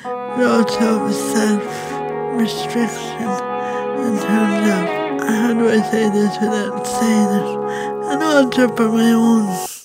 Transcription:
<<
  \new Staff \with { instrumentName = "Hammered dulcimer" } { \time 7/8 \key dis \phrygian \tempo 4 = 131 b8 gis'8 b8 gis'8 cis'8 gis'8 cis'8 | fis'8 cis'8 ais'8 ais8 fis'8 cis'8 fis'8 | b8 gis'8 b8 gis'8 cis'8 gis'8 cis'8 | fis'8 cis'8 ais'8 ais8 fis'8 cis'8 fis'8 |
b8 gis'8 b8 gis'8 cis'8 gis'8 cis'8 | fis'8 cis'8 ais'8 ais8 fis'8 cis'8 fis'8 | }
  \new Staff \with { instrumentName = "Cello" } { \time 7/8 \key dis \phrygian b4. dis'8 cis'4 b8 | ais8 b8 ais4 ais4. | b4. cis'8 e'4. | dis'8 cis'8 ais2 r8 |
r2. r8 | r2. r8 | }
  \new Staff \with { instrumentName = "Double bass" } { \clef bass \time 7/8 \key dis \phrygian cis,2.~ cis,8 | dis,2.~ dis,8 | cis,2.~ cis,8 | dis,2.~ dis,8 |
cis,2.~ cis,8 | dis,2.~ dis,8 | }
>>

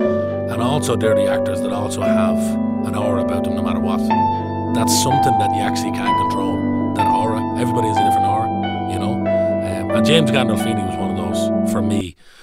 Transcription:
\new Staff \with { instrumentName = "Grand piano" } { \time 4/4 \key g \lydian \tempo 4 = 60 << { d''4 cis''4 e''4 d''4 | a''4 g''4 b''4 a''4 | \tuplet 3/2 { g''4 fis''8~ fis''8 e''4 d''4 fis''8~ fis''8 e''4 } | } \\ { g,,16 g'16 b16 g'16 b16 g'16 b16 g'16 d,16 g'16 b16 g'16 b16 g'16 b16 g'16 | g,,16 e'16 b16 e'16 b16 e'16 b16 e'16 g,,16 d'16 b16 e'16 b16 e'16 b16 e'16 | g,,16 e'16 g16 e'16 g16 e'16 g16 e'16 d,16 e'16 g16 e'16 g16 e'16 g16 e'16 | } >> }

